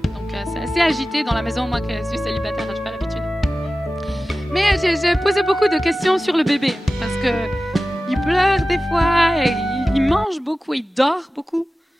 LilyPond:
<<
  \new Staff \with { instrumentName = "Flugelhorn" } { \time 4/4 \key g \major \tempo 4 = 70 a'4. cis''8 cis''4. e''8 | d''16 e''16 d''8 r16 d''16 e''8 fis''4. r8 | b'4 d''8 g''4 fis''4 e''8 | }
  \new Staff \with { instrumentName = "Felt piano" } { \time 4/4 \key g \major a8 e'8 a8 e'8 a8 e'8 a8 e'8 | d8 a8 fis'8 a'8 fis'8 a'8 a8 a'8 | g8 d'8 g8 d'8 g8 d'8 g8 g8 | }
  \new Staff \with { instrumentName = "Fretless electric bass" } { \clef bass \time 4/4 \key g \major a,,4~ a,,16 r16 cis,8 a,,4. a,,8 | d,8. c,16 d,2. | g,,4~ g,,16 r16 b,,8 g,,4. g,,8 | }
  \new DrumStaff \with { instrumentName = "Drums" } \drummode { \time 4/4 <bd tomfh>8. tomfh16 ss8 <bd tomfh>8 tomfh8. tomfh16 ss4 | <bd tomfh>4 ss8 <bd tomfh>8 <bd tomfh>8. tomfh16 sn8 sn16 sn16 | <cymc bd tomfh>8. tomfh16 sn8 tomfh8 <bd tomfh>8 bd8 sn8 bd16 tomfh16 | }
>>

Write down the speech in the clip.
Donc, euh, c'est assez agité dans la maison. Moi, qui suis célibataire, j'ai pas l'habitude. Mais j'ai posé beaucoup de questions sur le bébé parce que il pleure des fois, et il, mange beaucoup, il dort beaucoup.